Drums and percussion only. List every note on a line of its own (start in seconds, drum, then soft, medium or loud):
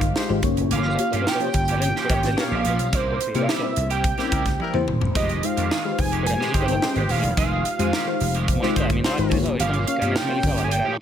0.01 kick medium
0.01 closed hi-hat soft
0.16 snare loud
0.43 kick medium
0.43 closed hi-hat medium
0.57 closed hi-hat soft
0.71 closed hi-hat medium
0.99 closed hi-hat medium
1.13 closed hi-hat soft
1.27 snare medium
1.40 closed hi-hat soft
1.54 kick medium
1.54 closed hi-hat medium
1.68 closed hi-hat soft
1.82 closed hi-hat medium
1.96 snare soft
2.09 kick loud
2.09 closed hi-hat medium
2.23 snare soft
2.23 closed hi-hat soft
2.38 snare loud
2.65 closed hi-hat medium
2.79 closed hi-hat medium
2.93 kick loud
2.93 closed hi-hat medium
3.21 closed hi-hat medium
3.35 closed hi-hat soft
3.49 snare loud
3.76 closed hi-hat medium
3.90 closed hi-hat soft
4.04 kick medium
4.04 closed hi-hat medium
4.18 snare soft
4.18 closed hi-hat soft
4.32 kick medium
4.32 closed hi-hat medium
4.45 kick medium
4.45 snare soft
4.45 closed hi-hat soft
4.60 high tom soft
4.74 mid tom medium
4.88 mid tom medium
5.01 floor tom medium
5.15 kick loud
5.15 closed hi-hat medium
5.29 closed hi-hat soft
5.43 closed hi-hat medium
5.57 closed hi-hat medium
5.71 snare loud
5.98 kick medium
5.98 open hi-hat medium
6.13 closed hi-hat soft
6.26 closed hi-hat medium
6.41 snare soft
6.54 kick medium
6.54 closed hi-hat medium
6.68 closed hi-hat soft
6.82 snare loud
6.96 closed hi-hat soft
7.09 open hi-hat medium
7.23 closed hi-hat medium
7.37 kick loud
7.37 closed hi-hat medium
7.65 closed hi-hat medium
7.79 closed hi-hat soft
7.93 snare medium
8.20 open hi-hat medium
8.34 closed hi-hat soft
8.48 kick medium
8.48 closed hi-hat medium
8.63 snare soft
8.76 kick medium
8.76 closed hi-hat medium
8.90 kick medium
8.90 closed hi-hat soft
9.04 snare loud
9.18 closed hi-hat soft
9.31 kick medium
9.31 open hi-hat medium
9.46 closed hi-hat medium
9.60 closed hi-hat medium
9.73 closed hi-hat soft
9.87 closed hi-hat medium
10.02 closed hi-hat soft
10.16 snare loud
10.43 kick medium
10.43 open hi-hat medium
10.57 closed hi-hat medium
10.71 closed hi-hat medium